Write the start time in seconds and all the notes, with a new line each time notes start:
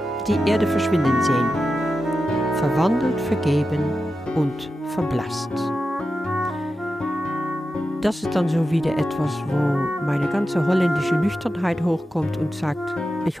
Already playing: G#2 C#3 G#3 B3 F4 G#4 B4 C#5 D#5 F5 G#5
0.04 B5
0.26 F#3 A#3 E4 G#4
0.30 F#2 E3 A#3 C#4 D#4 A#4 C#5
0.55 E4
1.04 E3 A#3 C#4 F#4
1.28 C#3
1.54 E3 A#3 D4 E4
1.76 D3 C4 E4 G4 A#4 D5
2.03 D#4
2.26 B2 D#3 F#3 A3 B3 D#4 F#4 A4
2.31 C#5
3.03 F#3 A3 D#4
3.27 F#2
3.77 F#3 A3 D#4
4.26 D#3 G#3 C#4 F#4
4.77 D#4
5.01 G#3 C#4 F#4
5.26 A#2 C#4
5.50 G3 C#4 F4
5.99 F#3 C#4 D#4 F4
6.24 G#2 F#4
6.50 D#4
6.76 F4
7.00 F#3 C#4 D#4 F#4
7.25 D#3
7.74 F#3 C#4 D#4
8.24 D#3 G#3 C#4 F#4
8.76 D#4
8.99 G#3 C#4 F#4
9.24 A#2
9.48 F#3 A#3 C4 F4
9.75 F#4
9.98 F4
10.22 C#3 G#3 B3 F4
10.47 F4
10.97 G#3 B3 F4
11.22 G#2
11.72 G#3 B3 F4
12.22 G#2 F#3 C4 D#4
12.72 F4
12.96 F#3 C4 D#4
13.21 D#3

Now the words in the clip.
die Erde verschwinden sehen, verwandelt, vergeben und verblasst das ist dann so wieder etwas, wo meine ganze holländische Nüchternheit hochkommt und sagt, ich